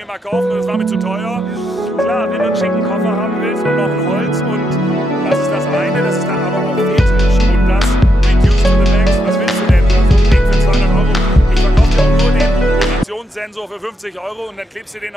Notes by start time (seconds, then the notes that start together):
0.32 F#3 A3 B3 E4 F#4 G#4 B4 E5
0.52 F#3
0.73 A3
0.94 F#3
1.35 F#3
1.57 F#4
1.78 G#4
1.98 F#3 C#5
2.19 F#3
2.40 A3 D5
2.60 F#3 C#5
3.03 F#3
3.23 F#4
3.44 G#4
3.65 D3 D4 A4 B4
3.86 D3
4.07 B3
4.27 D3
4.70 D3
4.90 F#4
5.11 D4
5.31 D3 C#5
5.52 D3
5.73 B3 D5
5.94 D3 B4
6.36 D3
6.57 F#4
6.77 A4 D5
6.98 F#1 F#3 A3 B3 E4 G#4 B4 E5, kick, closed hi-hat
7.19 F#3, closed hi-hat
7.40 A3, closed hi-hat
7.61 F#3
7.81 clap, closed hi-hat
8.02 F#1 F#3, kick
8.23 F#4, closed hi-hat
8.44 F#1 G#4, kick, closed hi-hat
8.51 closed hi-hat
8.58 closed hi-hat
8.65 F#3 C#5, closed hi-hat
8.86 F#3, closed hi-hat
9.06 A3 D5, closed hi-hat
9.27 F#3 C#5
9.48 clap, closed hi-hat
9.69 F#1 F#3, kick
9.90 F#4, closed hi-hat
10.10 F#1 G#4, kick, closed hi-hat
10.18 closed hi-hat
10.25 closed hi-hat
10.31 D1 D3 B3 D4 E4 F#4 A4 B4, kick, closed hi-hat
10.52 D3, closed hi-hat
10.73 B3, closed hi-hat
10.94 D3
11.15 clap, closed hi-hat
11.36 D1 D3, kick
11.56 F#4, closed hi-hat
11.77 D1 D4, kick, closed hi-hat
11.84 closed hi-hat
11.91 closed hi-hat
11.98 D3 C#5, closed hi-hat
12.19 D3, closed hi-hat
12.40 B3 D5, closed hi-hat
12.61 D3 B4
12.81 clap, closed hi-hat